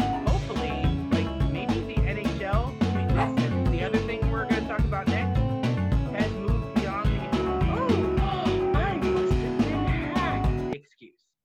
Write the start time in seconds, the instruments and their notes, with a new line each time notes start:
Already playing: clean electric guitar F#5
0.00 fm bass G#1, steel-string acoustic guitar E2 B2 E3 G#3 D4 E4, clean electric guitar C#3
0.13 fm bass G#1, steel-string acoustic guitar E3 G#3 D4 E4, clean electric guitar A5
0.27 fm bass A1, steel-string acoustic guitar A2 E3 G3 C#4 E4, kick, crash
0.42 fm bass A1, steel-string acoustic guitar G3 C#4 E4
0.55 fm bass C#2, steel-string acoustic guitar A2 E3 G3 C#4 E4, clean electric guitar B3, snare
0.69 fm bass C#2, steel-string acoustic guitar G3 C#4 E4
0.84 fm bass E2, steel-string acoustic guitar E3 G3 C#4 E4, clean electric guitar C#4, kick, open hi-hat
0.98 fm bass E2, steel-string acoustic guitar G3 C#4 E4
1.11 fm bass F#2, steel-string acoustic guitar A2 E3 G3 C#4 E4, clean electric guitar E4, snare, open hi-hat
1.26 fm bass C#2, steel-string acoustic guitar G3 C#4 E4
1.40 fm bass C#2, steel-string acoustic guitar A2 E3 G3 C#4 E4, clean electric guitar C#4, kick, open hi-hat
1.54 fm bass C#2, steel-string acoustic guitar G3 C#4 E4, clean electric guitar B3
1.69 fm bass G1, steel-string acoustic guitar A2 E3 G3 C#4 E4, clean electric guitar A3, snare, open hi-hat
1.83 fm bass G1, steel-string acoustic guitar G3 C#4 E4
1.96 fm bass A1, steel-string acoustic guitar E3 G3 C#4 E4, kick, open hi-hat
2.10 fm bass A1, steel-string acoustic guitar G3 C#4 E4
2.24 fm bass C#2, steel-string acoustic guitar A2 E3 G3 C#4 E4, snare, open hi-hat
2.38 fm bass C#2, steel-string acoustic guitar G3 C#4 E4
2.53 fm bass D2, steel-string acoustic guitar D3 A3 C4 F#4, kick, open hi-hat
2.67 fm bass D2, steel-string acoustic guitar A3 C4 F#4
2.81 fm bass F#2, steel-string acoustic guitar D3 A3 C4 F#4, clean electric guitar B3, snare
2.95 fm bass F#2, steel-string acoustic guitar A3 C4 F#4
3.08 fm bass A2, steel-string acoustic guitar D3 A3 C4 F#4, clean electric guitar C4, kick, open hi-hat
3.23 fm bass A2, steel-string acoustic guitar A3 C4 F#4
3.37 fm bass B2, steel-string acoustic guitar D3 A3 C4 F#4, clean electric guitar D4, snare
3.51 fm bass F#2, steel-string acoustic guitar A3 C4 F#4, clean electric guitar C4
3.65 fm bass A1, steel-string acoustic guitar A2 E3 G3 C#4 E4, clean electric guitar B3, kick, open hi-hat
3.80 fm bass A1, steel-string acoustic guitar G3 C#4 E4, clean electric guitar A3
3.94 fm bass G1, steel-string acoustic guitar A2 E3 G3 C#4 E4, snare
4.08 fm bass G1, steel-string acoustic guitar G3 C#4 E4, clean electric guitar A3
4.22 fm bass A1, steel-string acoustic guitar E3 G3 C#4 E4, clean electric guitar C#4, kick, open hi-hat
4.36 fm bass A1, steel-string acoustic guitar G3 C#4 E4, clean electric guitar B3
4.50 fm bass C#2, steel-string acoustic guitar A2 E3 G3 C#4 E4, clean electric guitar C#4, snare, open hi-hat
4.64 fm bass C#2, steel-string acoustic guitar G3 C#4 E4
4.79 fm bass D2, steel-string acoustic guitar D3 A3 C4 F#4, kick, open hi-hat
4.92 fm bass D2, steel-string acoustic guitar A3 C4 F#4
5.06 fm bass F#2, steel-string acoustic guitar D3 A3 C4 F#4, clean electric guitar B3, snare
5.20 fm bass F#2, steel-string acoustic guitar A3 C4 F#4
5.35 fm bass A2, steel-string acoustic guitar D3 A3 C4 F#4, clean electric guitar C4, kick, open hi-hat
5.49 fm bass A2, steel-string acoustic guitar A3 C4 F#4
5.63 fm bass B2, steel-string acoustic guitar D3 A3 C4 F#4, clean electric guitar D4, snare, open hi-hat
5.77 fm bass F#2, steel-string acoustic guitar A3 C4 F#4
5.92 fm bass A1, steel-string acoustic guitar A2 E3 G3 C#4 E4, clean electric guitar C#4, kick, open hi-hat
6.05 fm bass A1, steel-string acoustic guitar G3 C#4 E4, clean electric guitar B3
6.20 fm bass G1, steel-string acoustic guitar A2 E3 G3 C#4 E4, clean electric guitar A3, snare, open hi-hat
6.34 fm bass G1, steel-string acoustic guitar G3 C#4 E4
6.48 fm bass A1, steel-string acoustic guitar E3 G3 C#4 E4, kick, open hi-hat
6.62 fm bass A1, steel-string acoustic guitar G3 C#4 E4
6.76 fm bass C#2, steel-string acoustic guitar A2 E3 G3 C#4 E4, snare
6.90 fm bass C#2, steel-string acoustic guitar G3 C#4 E4
7.05 fm bass A1, steel-string acoustic guitar A2 E3 G3 C#4 E4, kick, open hi-hat
7.18 fm bass A1, steel-string acoustic guitar G3 C#4 E4, clean electric guitar C#4
7.32 fm bass C#2, steel-string acoustic guitar A2 E3 G3 C#4 E4, clean electric guitar F#3 E4, snare, open hi-hat
7.46 fm bass C#2, steel-string acoustic guitar G3 C#4 E4, clean electric guitar F#4
7.60 fm bass E2, clean electric guitar A2 E4, steel-string acoustic guitar E3 G3 C#4 E4, kick, open hi-hat
7.74 fm bass E2, steel-string acoustic guitar G3 C#4 E4
7.89 fm bass F#2, steel-string acoustic guitar A2 E3 G3 C#4 E4, clean electric guitar F#3, snare, open hi-hat
8.03 fm bass C#2, steel-string acoustic guitar G3 C#4 E4
8.17 fm bass C#2, steel-string acoustic guitar A2 E3 G3 C#4 E4, clean electric guitar G4, kick, open hi-hat
8.31 fm bass C#2, steel-string acoustic guitar G3 C#4 E4, clean electric guitar F#4
8.45 fm bass G1, steel-string acoustic guitar A2 E3 G3 C#4 E4, clean electric guitar F#3 E4, snare
8.59 fm bass G1, steel-string acoustic guitar G3 C#4 E4, clean electric guitar G4
8.74 fm bass A1, clean electric guitar A2 A4, steel-string acoustic guitar E3 G3 C#4 E4, kick, open hi-hat
8.87 fm bass A1, steel-string acoustic guitar G3 C#4 E4, clean electric guitar F#4
9.02 fm bass C#2, steel-string acoustic guitar A2 E3 G3 C#4 E4, clean electric guitar F#3 G4, snare
9.16 fm bass C#2, steel-string acoustic guitar G3 C#4 E4, snare
9.31 fm bass E1, steel-string acoustic guitar E2 B2 E3 G#3 D4 E4, kick, open hi-hat, crash
9.44 fm bass E1, steel-string acoustic guitar E3 G#3 D4 E4
9.59 fm bass G#1, steel-string acoustic guitar E2 B2 E3 G#3 D4 E4, clean electric guitar C#3 D4, snare, open hi-hat
9.73 fm bass G#1, steel-string acoustic guitar E3 G#3 D4 E4, clean electric guitar F#4
9.87 fm bass B1, clean electric guitar E2 D3 E4, steel-string acoustic guitar E3 G#3 D4 E4, kick, open hi-hat
10.01 fm bass B1, steel-string acoustic guitar E3 G#3 D4 E4, clean electric guitar D4
10.15 fm bass C#2, steel-string acoustic guitar E2 B2 E3 G#3 D4 E4, clean electric guitar C#3 F#4, snare, open hi-hat
10.30 fm bass G#1, steel-string acoustic guitar E3 G#3 D4 E4
10.44 fm bass G#1, steel-string acoustic guitar E2 B2 E3 G#3 D4 E4, kick, open hi-hat
10.57 fm bass G#1, steel-string acoustic guitar E3 G#3 D4 E4